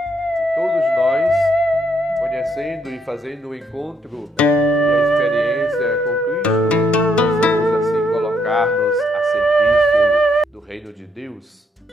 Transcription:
Already playing: F5
0.18 F5
0.30 E5
4.38 D3 D5
5.73 B4
6.45 A2 A4
6.71 E3
6.93 A3
7.18 B3
7.43 E4
8.36 B4
8.99 D5

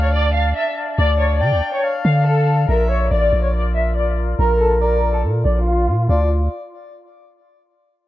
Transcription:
Already playing: D2 D4 D5 F5 A5
0.03 C#5
0.13 D5
0.34 F5
0.56 E5
0.98 D2 D5
1.20 C#5
1.41 D3 D5 G5
1.52 D2
1.73 C#5
1.84 F5
2.05 D3 F5
2.26 A4
2.69 A#1 F4 A#4 E5
2.90 C#5
3.11 A1 D5
3.33 A#1
3.44 C#5
3.54 D5
3.75 E5
3.96 D5
4.39 A#1 A#4
4.60 A4
4.81 A#4 D5
5.13 A4
5.24 A#2
5.45 A#1 D5
5.66 F4
5.88 A#2
6.09 D2 D4 F4 D5 F5 A5

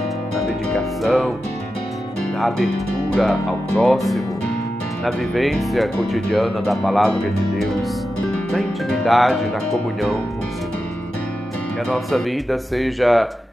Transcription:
Already playing: A2 F3 C4 D#4
0.31 F3 C4 D#4
0.48 A2
0.63 F3 C4 D#4
1.04 D3 A3 C4 F#4
1.43 A3 C4 F#4
1.60 A2
1.75 A3 C4 F#4
2.16 D3 G3 C4 F4
2.57 G3 C4 F4
2.72 D3
2.87 G3 C4 F4
3.12 G3 A#3 D4
3.28 D#3
3.68 G3 A#3 D4
3.84 A#2
4.00 G3 A#3 D4
4.41 A#2 F3 A3 D4
4.80 F3 A3 D4
4.97 F2
5.12 F3 A3 D4
5.52 C3 G3 A#3 E4
5.92 G3 A#3 E4
6.09 G2
6.23 G3 A#3 E4
6.65 C3 G3 A#3 E4
7.04 G3 A#3 E4
7.21 G2
7.36 G3 A#3 E4
7.61 G3 C4 D4
7.77 A#2
8.16 G3 C4 D4
8.33 F3
8.49 G3 C4 D4
8.89 A2 F3 C4 D#4
9.29 F3 C4 D#4
9.45 A2
9.60 F3 C4 D#4
10.01 A#2 F3 A3 D4
10.41 F3 A3 D4
10.57 F2
10.72 F3 A3 D4
11.13 A2 F3 C4 D4
11.53 F3 C4 D4
11.69 A2
11.84 F3 C4 D4
12.08 F3 C4 D4

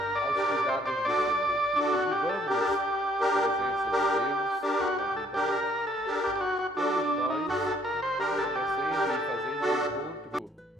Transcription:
Already playing: A#4
0.15 D5
0.35 D4 G4 A#4
0.52 D5
0.69 C5
0.86 C5 D5
1.05 D4 F#4 A4 D5
1.76 D4 F#4 A4
1.93 F#4
2.12 G4
2.29 A4
2.48 D4 G4 A#4
2.61 A4
2.65 G4
3.20 D4 G4 A#4
3.92 D4 G4 A#4
4.62 D4 G4 A#4
4.80 F#4
4.99 G4
5.16 A4
5.34 D4 G4 A#4
5.52 A#4
5.87 A4
6.06 D4 G4 A#4
6.24 G4
6.36 G4
6.41 F#4
6.59 F#4
6.76 D4 F#4 A4
7.30 D#4
7.48 D4 F#4 A4
7.67 A4
7.85 A#4
8.02 C5
8.19 D4 G4 A#4
8.38 A4
8.55 G4
8.90 D4 G4 A#4
9.10 A4
9.60 D4 F#4 A4
10.33 D4 F#4 A4

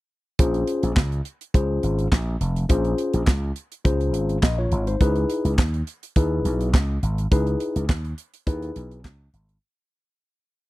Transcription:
0.39 A#1 C#4 F4 G#4 C5, kick, closed hi-hat
0.54 closed hi-hat
0.67 closed hi-hat
0.83 A#1, closed hi-hat
0.96 C#2, kick, snare, clap
1.12 closed hi-hat
1.25 closed hi-hat
1.41 closed hi-hat
1.54 C#2 C#4 F4 G#4 C5, kick, closed hi-hat
1.83 G#1, closed hi-hat
1.99 closed hi-hat
2.12 A#1, kick, snare, clap
2.40 F1, closed hi-hat
2.56 closed hi-hat
2.69 A#1 C#4 F4 G#4 C5, kick, closed hi-hat
2.85 closed hi-hat
2.98 closed hi-hat
3.13 A#1, closed hi-hat
3.27 C#2, kick, snare, clap
3.56 closed hi-hat
3.72 closed hi-hat
3.85 C#2 C#4 F4 G#4 C5, kick, closed hi-hat
4.01 closed hi-hat
4.14 G#1, closed hi-hat
4.29 closed hi-hat
4.43 A#1 D#5, kick, snare, clap
4.58 F4 C#5
4.71 G#1, closed hi-hat
4.87 D#4 C5, closed hi-hat
5.01 C#2 D#4 E4 G#4 B4, kick, closed hi-hat
5.16 closed hi-hat
5.30 closed hi-hat
5.45 C#2, closed hi-hat
5.58 D#2, kick, snare, clap
5.74 closed hi-hat
5.87 closed hi-hat
6.03 closed hi-hat
6.16 D#2 D#4 E4 G#4 B4, kick, closed hi-hat
6.45 B1, closed hi-hat
6.61 closed hi-hat
6.74 C#2, kick, snare, clap
7.03 G#1, closed hi-hat
7.18 closed hi-hat
7.31 C#2 D#4 E4 G#4 B4, kick, closed hi-hat
7.47 closed hi-hat
7.60 closed hi-hat
7.76 C#2, closed hi-hat
7.89 D#2, kick, snare, clap
8.05 closed hi-hat
8.18 closed hi-hat
8.34 closed hi-hat
8.47 D#2 D#4 E4 G#4 B4, kick, closed hi-hat
8.62 closed hi-hat
8.76 B1, closed hi-hat
8.91 closed hi-hat
9.04 C#2, kick, snare, clap
9.33 G#1, closed hi-hat
9.49 closed hi-hat

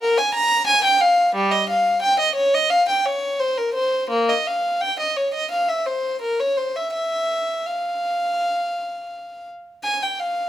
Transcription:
0.00 A#4
0.18 G#5
0.34 A#5
0.67 G#5
0.84 G5
1.01 F5
1.35 G3
1.51 D#5
1.70 F5
2.02 G5
2.20 D#5
2.35 C#5
2.54 D#5
2.70 F5
2.89 G5
3.06 C#5
3.40 C5
3.58 A#4
3.74 C5
4.10 A#3
4.29 D#5
4.47 F5
4.81 G5
5.00 D#5
5.16 C#5
5.34 D#5
5.51 F5
5.69 E5
5.86 C5
6.22 A#4
6.40 C#5
6.57 C5
6.76 E5
6.93 E5
7.67 F5
9.84 G#5
10.03 G5
10.20 F5

